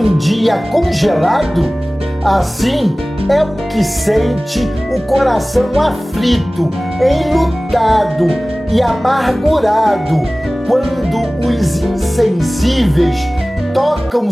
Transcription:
<<
  \new Staff \with { instrumentName = "Flute" } { \time 4/4 \key b \minor \tempo 4 = 153 r4 f''4 e''8 d''8 e''8 d''8~ | d''4. r2 r8 | r4 f''4 e''8 d''4. | e''8 d''2 r4. |
r4 fis''4 eis''4 fis''8 eis''8 | dis''2. r4 | r4 fis''4 e''8 d''4. | f''8 d''2 r4. |
r4 fis''4 e''8 d''4 cis''8 | }
  \new Staff \with { instrumentName = "Nylon-string guitar" } { \time 4/4 \key b \minor << { <f a d'>4 <f a d'>4 r8 <f a d'>4 <c' fis' bes'>8~ | <c' fis' bes'>4 <c' fis' ais'>4 r8 <c' fis' ais'>4 <d' eis' ais'>8~ | <d' eis' ais'>4 <d' f' bes'>4. <d' f' bes'>4 <a d' fis'>8~ | <a d' fis'>4 <a d' fis'>8 r8 <gis d' fis'>8 <gis d' fis'>4 <f bes cis'>8~ |
<f bes cis'>4 <eis ais cis'>4. <eis ais cis'>4 <ees a>8~ | <ees a>4 <dis a c'>4 r8 <dis a c'>4 <b d' g'>8~ | <b d' g'>4 <b d' g'>4. <b d' g'>4 <f c' e'>8~ | <f c' e'>4 <f c' e'>4 <b f' a'>8 <b f' a'>4 <e b d'>8~ |
<e b d'>4 <e b d'>4 r8 <e b d'>4 <bes e'>8 | } \\ { bes,2 f,2 | d2 d2 | g2 d2 | b,2 e2 |
fis,2 cis2 | b,2 fis,2 | e2 b,2 | d2 g2 |
c2 g,2 | } >> }
  \new Staff \with { instrumentName = "Upright bass" } { \clef bass \time 4/4 \key b \minor bes,,2 f,8 f,8 r8 bes,,8 | d,2 ais,,8 ais,,8 r8 d,8 | g,,2 d,8 d,8 r8 g,,8 | b,,2 e,8 b,,8 r8 e,8 |
fis,2 cis,8 cis,8 r8 fis,8 | b,,2 fis,8 fis,8 r8 b,,8 | e,2 b,,8 b,,8 r8 e,8 | d,2 g,,8 d,8 r8 g,,8 |
c,2 g,8 g,8 r8 c,8 | }
  \new DrumStaff \with { instrumentName = "Drums" } \drummode { \time 4/4 <bd ss sn>8 sn8 sn8 <bd sn>8 <bd ss sn>8 sn8 sn8 <bd ss sn>8 | <bd sn>8 sn8 <ss sn>8 <bd sn>8 <bd sn>8 <ss sn>8 sn8 <bd sn>8 | <bd ss sn>8 sn8 sn8 <bd sn>8 <bd ss sn>8 sn8 sn8 <bd ss sn>8 | <bd sn>8 sn8 <ss sn>8 <bd sn>8 <bd sn>8 <ss sn>8 sn8 <bd sn>8 |
<bd ss sn>8 sn8 sn8 <bd sn>8 <bd ss sn>8 sn8 sn8 <bd ss sn>8 | <bd sn>8 sn8 <ss sn>8 <bd sn>8 <bd sn>8 <ss sn>8 sn8 <bd sn>8 | <bd ss sn>8 sn8 sn8 <bd sn>8 <bd ss sn>8 sn8 sn8 <bd ss sn>8 | <bd sn>8 sn8 <ss sn>8 <bd sn>8 <bd sn>8 <ss sn>8 sn8 <bd sn>8 |
<bd ss sn>8 sn8 sn8 <bd sn>8 <bd ss sn>8 sn8 sn8 <bd ss sn>8 | }
>>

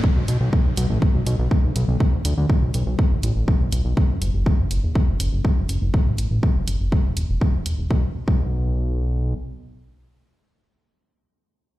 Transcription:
<<
  \new Staff \with { instrumentName = "Analog synth bass" } { \clef bass \time 4/4 \key b \minor \tempo 4 = 122 r16 b,,16 b,,16 b,,16 r16 b,,16 b,,16 a,,16 r16 b,,16 b,,16 b,,16 r16 b,,16 b,,16 b,,16 | r16 d,16 d,16 d,16 r16 b,,16 b,,16 b,,16 r16 a,,16 a,,16 a,,16 r16 b,,16 b,,16 b,,16 | r16 fis,,16 fis,,16 fis,,16 r16 fis,,16 fis,,16 e,,16 r16 fis,,16 fis,,16 fis,,16 r16 fis,,16 fis,,16 fis,,16 | r16 a,,16 a,,16 a,,16 r16 fis,,16 fis,,16 fis,,16 r16 e,,16 e,,16 e,,16 r16 e,,16 e,,16 e,,16 |
b,,16 r8 b,,2~ b,,16 r4 | r1 | }
  \new DrumStaff \with { instrumentName = "Drums" } \drummode { \time 4/4 bd8 hh8 bd8 hh8 bd8 hh8 bd8 hh8 | bd8 hh8 bd8 hh8 bd8 hh8 bd8 hh8 | bd8 hh8 bd8 hh8 bd8 hh8 bd8 hh8 | bd8 hh8 bd8 hh8 bd8 hh8 bd8 hh8 |
bd8. bd16 r4 r4 r4 | r4 r4 r4 r4 | }
>>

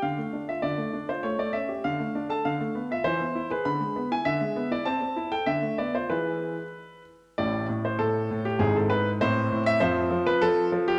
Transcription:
<<
  \new Staff \with { instrumentName = "Grand piano" } { \time 2/4 \key d \dorian \tempo 4 = 99 << { f''8. e''16 d''8. c''16 | cis''16 d''16 e''8 f''8. a''16 | \key a \minor f''8. e''16 c''8. b'16 | b''8. gis''16 e''8. d''16 |
a''8. g''16 e''8 d''16 c''16 | b'4. r8 | d''8. c''16 a'8. g'16 | gis'16 a'16 b'8 c''8. e''16 |
c''8. b'16 a'8. g'16 | } \\ { r2 | r2 | r2 | r2 |
r2 | r2 | e'2 | e'4 <c' e'>4 |
<c' f'>2 | } >> }
  \new Staff \with { instrumentName = "Grand piano" } { \time 2/4 \key d \dorian d16 a16 d'16 f'16 d16 a16 d'16 f'16 | a16 a16 cis'16 g'16 d16 a16 d'16 a'16 | \key a \minor d16 a16 b16 f'16 e16 b16 e'16 gis'16 | d16 gis16 b16 e'16 d16 gis16 b16 e'16 |
c'16 c'16 e'16 a'16 d16 a16 b16 f'16 | <e e' gis'>4 r4 | <a,, a,>8 a,8 a,8 a,8 | <gis,, gis,>8 gis,8 a,8 a,8 |
<f, f>8 f8 f8 f8 | }
>>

